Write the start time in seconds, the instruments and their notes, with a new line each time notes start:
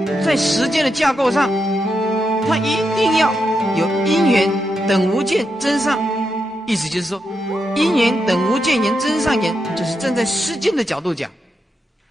0.06 guzheng D3, cello D3, xiao D4, dizi D5
0.29 xiao G4, dizi G5
0.35 cello E3, xiao E4, dizi E5
1.20 dizi A5
1.24 cello G3, guzheng G3, xiao G4, dizi G5
1.68 xiao G4
1.84 cello A3, xiao A4, dizi A5
2.42 guzheng A2, cello A3, xiao A4, dizi A5
2.73 guzheng E3
3.06 guzheng A3
3.26 xiao C5
3.34 guzheng C4, xiao A4
3.60 guzheng G3, cello G3, dizi G5
3.66 xiao G4
3.90 guzheng D4
4.18 guzheng G4
4.48 guzheng A4
4.76 guzheng G3, cello G3
4.80 xiao G4, dizi G5
5.35 cello A3, xiao C5
5.41 xiao A4, dizi A5
7.19 dizi A5
7.23 cello G3, xiao G4, dizi G5
7.31 xiao A4
7.35 xiao G4
7.52 xiao D5, dizi D6
7.83 xiao A4, dizi A5
7.87 cello A3
8.30 cello C4, xiao C5, dizi C6
8.70 dizi D6
8.75 xiao C5, dizi C6
8.99 xiao C5
9.07 cello A3, xiao A4, dizi A5
9.53 xiao G4, dizi G5
9.65 guzheng E3, cello E3, xiao E4
9.70 dizi E5
9.94 xiao A4
9.99 cello G3, xiao G4, dizi G5